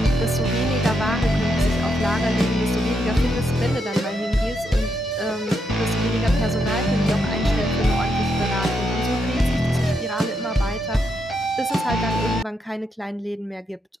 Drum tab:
HH |oooooooo|oooooooo|oooooooo|oooooooo|
SD |--o---o-|--o---o-|--o---o-|--o---o-|
BD |o--oo---|o--oo---|o--oo---|o--oo---|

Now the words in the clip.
desto weniger Ware können die sich auf Lager legen, desto weniger findest du, wenn du dann mal hingehst und ähm, desto weniger Personal können die auch einstellen für eine ordentliche Beratung. Und so dreht sich diese Spirale immer weiter, bis es halt dann irgendwann keine kleinen Läden mehr gibt.